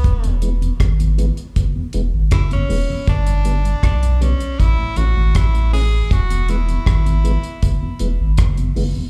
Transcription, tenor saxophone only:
X:1
M:4/4
L:1/16
Q:1/4=79
K:E
V:1 name="Tenor saxophone"
B,2 z8 z2 E C3 | =D4 D2 C2 E2 F2 E2 G2 | F2 E8 z6 |]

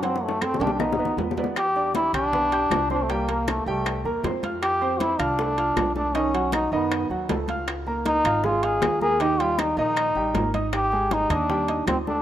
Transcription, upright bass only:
X:1
M:4/4
L:1/8
Q:1/4=157
K:Ephr
V:1 name="Upright bass" clef=bass
^F,,3 B,,,2 D,, E,,2- | E,,3 B,,,3 C,,2- | C,,3 C,,2 E,, F,,2- | F,,3 C,,3 B,,,2- |
B,,,3 ^F,,2 ^D,, ^C,,2- | ^C,,3 _A,,,3 _E,,2- | _E,,3 _B,,,2 A,,, _A,,,2- | _A,,,3 _E,,3 D,,2 |]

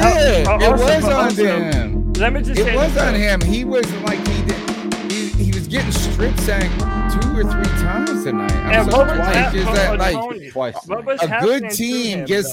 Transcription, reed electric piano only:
X:1
M:4/4
L:1/16
Q:"Swing 16ths" 1/4=71
K:Fm
V:1 name="Reed electric piano"
[A,EF]3 [A,EF]12- [A,EF] | [A,EF]3 [A,EF]8- [A,EF] [A,EF]4 | [A,EF]3 [A,EF]12- [A,EF] |]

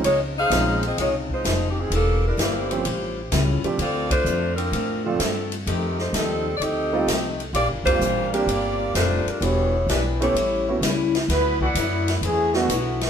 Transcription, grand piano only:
X:1
M:4/4
L:1/8
Q:"Swing" 1/4=128
K:Dphr
V:1 name="Grand piano"
z2 [F,_A,C_DE] z4 z | z3 [F,A,C_DG] z3 [^E,A,^B,=DG] | z4 z [F,A,CDF] z2 | z4 z [G,A,CEF] z2 |
z [G,B,CDF] z [G,B,CDG]3 z2 | [G,=B,D=E_G] z2 [A,B,_DE=G] z [A,_C^CE_G] z2 | z4 z [A,=B,D=E^F] z2 |]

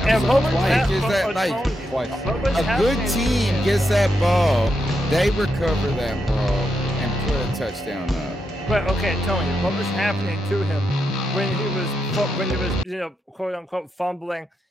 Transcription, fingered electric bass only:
X:1
M:4/4
L:1/16
Q:1/4=75
K:Dblyd
V:1 name="Fingered electric bass" clef=bass
C,,,4 D,,, z6 C,,, F,,,4 | G,,,6- G,,, D,,,3 A,,, C,,, G,,, C,,,2 C,,, | C,,,4 D,,, z6 C,,, F,,,4 | z16 |]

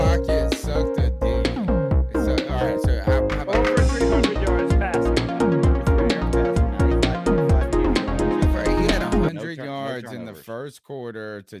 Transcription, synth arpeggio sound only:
X:1
M:4/4
L:1/16
Q:1/4=129
K:Bbm
V:1 name="Synth arpeggio sound"
z16 | z16 | C D F D D E2 D F2 D E2 F E D | C D F D D E2 D F2 D E2 F E D |
C D E C C D2 C E2 C E2 F E D |]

